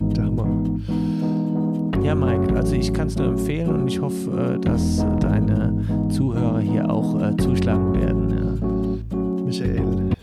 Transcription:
Already playing: fretless electric bass G#1, tine electric piano E3 G#3 B3 D#4
0.43 tine electric piano E3 G#3 B3 D#4
0.88 tine electric piano E3 G#3 B3 D#4
1.21 tine electric piano E3 G#3 B3 D#4
1.54 tine electric piano E3 G#3 B3 D#4
1.93 fretless electric bass F#1, tine electric piano F#3 A3 C#4 F#4
2.25 tine electric piano F#3 A3 C#4 F#4
2.49 fretless electric bass A1
3.16 tine electric piano F#3 A3 C#4 F#4
3.65 tine electric piano F#3 A3 C#4 F#4
4.31 tine electric piano F#3 A3 C#4 F#4
4.65 fretless electric bass E1, tine electric piano E3 G#3 B3 D#4
4.97 tine electric piano E3 G#3 B3 D#4
5.21 fretless electric bass G#1
5.89 tine electric piano E3 G#3 B3 D#4
6.34 tine electric piano E3 G#3 B3 D#4
6.67 tine electric piano E3 G#3 B3 D#4
7.00 tine electric piano E3 G#3 B3 D#4
7.38 fretless electric bass F#1, tine electric piano F#3 A3 C#4 F#4
7.70 tine electric piano F#3 A3 C#4 F#4
7.94 fretless electric bass A1
8.61 tine electric piano F#3 A3 C#4 F#4
9.11 tine electric piano F#3 A3 C#4 F#4
9.64 fretless electric bass F#1
9.76 fretless electric bass F#1, tine electric piano F#3 A3 C#4 F#4
10.10 fretless electric bass E1, tine electric piano E3 G#3 B3

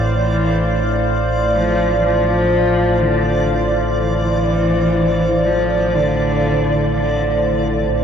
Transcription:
Already playing: synth drone A1 A2, ambient pad A2 C5 D5 F5, synth texture D5
0.09 cello E3
1.55 cello F3
2.03 cello F3
3.01 cello D3
3.98 cello E3
5.46 cello F3
5.95 cello D3
6.93 cello D3
7.88 synth drone A1 A2, ambient pad A3, synth texture A4

